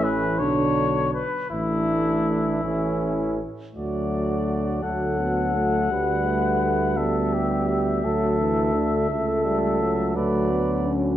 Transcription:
Already playing: A1 E3 A3 C#4
0.04 B4
0.39 B1 D3 D4 C#5
1.14 B4
1.50 A1 E3 A3 D4 E4
2.64 A1 E3 A3 C#4
3.75 D2 F#3 A3 F#4 D5
4.82 D2 F#3 A3 A4 F#5
5.20 B3
5.55 A3
5.90 D2 G3 B4
6.26 A3
6.62 A3
6.97 G3 B3 A4 E5
7.34 G4
7.69 G4
8.04 D2 F#3 A3 A4
8.40 E3
8.75 D3
9.10 C#2 A3 A4
9.45 G3
9.80 F#3
10.16 D2 A3 B4 D5
10.51 B3
10.86 C#4

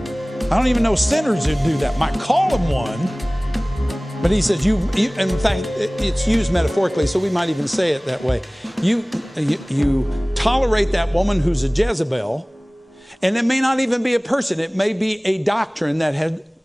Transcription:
Already playing: C#3 G#3 C4 C#4 F4 C6
0.06 C5, ride, maracas
0.27 maracas
0.40 F1, snare, ride, maracas
0.62 maracas
0.75 D#5, snare, ride, maracas
0.94 C2 G#3 C4 C#4 G#4, maracas
1.08 G#3 C4 C#4 G#4 F5, ride, maracas
1.31 maracas
1.42 F1 G#3 C4 C#4, kick, open hi-hat, maracas
1.48 F4
1.66 low conga, maracas
1.79 F1, ride, maracas
2.00 F1, snare, maracas
2.14 snare, ride, maracas
2.36 maracas
2.47 G#3 C4, ride
2.51 F1 C#4 F4, maracas
2.71 kick, maracas
2.86 ride, maracas
3.05 snare, maracas
3.19 F1, ride, maracas
3.41 maracas
3.54 snare, ride, maracas
3.74 C2 G#3 C4 C#4 G#4, maracas
3.88 G#3 C4 C#4 G#4, ride, maracas
4.10 maracas
4.22 F#1 A3 C#4 F#4, kick, ride, maracas
4.28 A4
4.45 snare, low conga, maracas
4.59 F#1, ride, maracas
4.81 F#1, maracas
4.93 A4, snare, ride, maracas
5.14 ride, maracas
5.26 A3 C#4 F#4, ride, maracas
5.30 F#1 A4
5.49 kick, maracas
5.64 C5, ride, maracas
5.85 maracas
5.98 F#1, snare, ride, maracas
6.20 C#5, maracas
6.34 snare, ride, maracas
6.53 C#2 A3 C#4 F#4 A4, maracas
6.67 A3 C#4 F#4 A4, ride, maracas
6.89 C5, maracas
7.02 kick, open hi-hat
7.39 ride
7.60 snare
7.73 snare, ride
8.09 ride
8.29 kick
8.43 ride
8.64 snare
8.77 snare, ride
9.12 snare, ride
9.48 snare, ride
9.68 ride
9.78 G#3 C4
9.82 F1 D#4 G#4, kick, floor tom
9.87 F4

